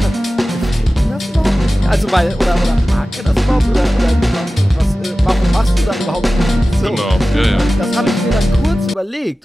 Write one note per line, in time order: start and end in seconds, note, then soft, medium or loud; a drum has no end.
0.00 0.14 G3 medium
0.00 closed hi-hat medium
0.00 tambourine soft
0.14 0.48 A#3 medium
0.14 closed hi-hat soft
0.24 closed hi-hat medium
0.24 tambourine medium
0.38 snare loud
0.38 tambourine soft
0.49 0.62 F3 medium
0.49 closed hi-hat medium
0.49 tambourine soft
0.62 0.74 F1 medium
0.62 snare soft
0.72 0.92 D1 medium
0.72 closed hi-hat medium
0.72 tambourine medium
0.86 kick medium
0.86 tambourine soft
0.96 1.07 G1 loud
0.96 1.44 G3 medium
0.96 kick loud
0.96 closed hi-hat medium
0.96 tambourine soft
1.20 closed hi-hat medium
1.20 tambourine medium
1.34 2.02 G1 loud
1.34 kick medium
1.34 tambourine soft
1.44 1.58 G3 medium
1.44 snare loud
1.44 closed hi-hat medium
1.44 tambourine soft
1.59 1.68 F3 medium
1.59 snare soft
1.68 closed hi-hat medium
1.68 tambourine medium
1.82 1.92 F3 medium
1.82 tambourine soft
1.92 closed hi-hat medium
1.92 tambourine soft
2.07 snare soft
2.16 2.30 G3 medium
2.16 kick loud
2.16 closed hi-hat medium
2.16 tambourine medium
2.30 2.39 D1 soft
2.30 tambourine soft
2.40 2.85 D1 medium
2.40 snare loud
2.40 closed hi-hat medium
2.40 tambourine soft
2.54 2.64 F3 medium
2.54 snare medium
2.64 2.77 A#3 loud
2.64 closed hi-hat medium
2.64 tambourine medium
2.78 kick medium
2.78 tambourine soft
2.88 2.99 G1 loud
2.88 3.02 G3 medium
2.88 kick loud
2.88 closed hi-hat medium
2.88 tambourine soft
3.12 closed hi-hat medium
3.12 tambourine medium
3.26 4.11 G1 loud
3.26 kick medium
3.26 tambourine soft
3.37 snare loud
3.37 closed hi-hat medium
3.37 tambourine soft
3.50 3.60 D4 loud
3.60 3.73 A#3 loud
3.60 kick medium
3.60 closed hi-hat medium
3.60 tambourine medium
3.74 3.83 D4 loud
3.74 snare medium
3.74 tambourine soft
3.84 3.98 G3 medium
3.84 snare medium
3.84 closed hi-hat medium
3.84 tambourine soft
3.98 4.32 A#3 medium
3.98 snare soft
4.08 4.20 D2 medium
4.08 closed hi-hat medium
4.08 tambourine medium
4.22 4.31 A#1 medium
4.22 snare medium
4.22 closed hi-hat medium
4.22 tambourine soft
4.33 4.46 F3 medium
4.33 snare medium
4.33 tambourine soft
4.47 closed hi-hat medium
4.56 4.68 G2 medium
4.56 closed hi-hat medium
4.56 tambourine medium
4.70 kick medium
4.70 tambourine soft
4.80 4.91 G1 loud
4.80 5.28 G3 medium
4.80 8.94 G3 medium
4.80 8.94 F4 medium
4.80 8.94 A#4 medium
4.80 8.94 D5 medium
4.80 kick loud
4.80 closed hi-hat medium
4.80 tambourine soft
5.04 closed hi-hat medium
5.04 tambourine medium
5.19 5.86 G1 loud
5.19 kick loud
5.19 tambourine soft
5.29 5.42 G3 medium
5.29 snare loud
5.29 closed hi-hat medium
5.29 tambourine soft
5.43 5.52 F3 medium
5.43 snare soft
5.53 closed hi-hat medium
5.53 tambourine medium
5.67 5.76 F3 medium
5.67 tambourine soft
5.77 closed hi-hat medium
5.77 tambourine soft
5.91 snare soft
6.01 6.14 G3 medium
6.01 tambourine medium
6.15 6.23 D1 soft
6.15 tambourine soft
6.24 6.69 D1 medium
6.24 snare loud
6.24 closed hi-hat medium
6.24 tambourine soft
6.39 6.48 F3 medium
6.39 snare medium
6.49 6.61 A#3 loud
6.49 closed hi-hat medium
6.49 tambourine medium
6.62 kick medium
6.62 tambourine soft
6.73 6.83 G1 loud
6.73 6.86 G3 medium
6.73 kick loud
6.73 closed hi-hat medium
6.73 tambourine soft
6.97 closed hi-hat medium
6.97 tambourine medium
7.10 7.78 G1 loud
7.10 kick medium
7.10 tambourine soft
7.20 snare loud
7.20 closed hi-hat medium
7.20 tambourine soft
7.34 7.44 D4 loud
7.44 7.57 A#3 loud
7.44 kick medium
7.44 closed hi-hat medium
7.44 tambourine medium
7.58 7.67 D4 loud
7.58 snare soft
7.58 tambourine soft
7.68 7.82 G3 medium
7.68 closed hi-hat medium
7.68 tambourine soft
7.82 8.16 A#3 medium
7.82 closed hi-hat soft
7.93 closed hi-hat medium
7.93 tambourine medium
8.07 snare loud
8.07 tambourine soft
8.17 8.30 F3 medium
8.17 closed hi-hat medium
8.17 tambourine soft
8.30 8.42 F1 medium
8.30 snare soft
8.41 8.60 D1 loud
8.41 closed hi-hat medium
8.41 tambourine medium
8.55 kick medium
8.55 tambourine soft
8.64 8.76 G1 loud
8.64 8.94 G3 medium
8.64 kick loud
8.64 closed hi-hat medium
8.64 tambourine soft
8.89 closed hi-hat medium
8.89 tambourine medium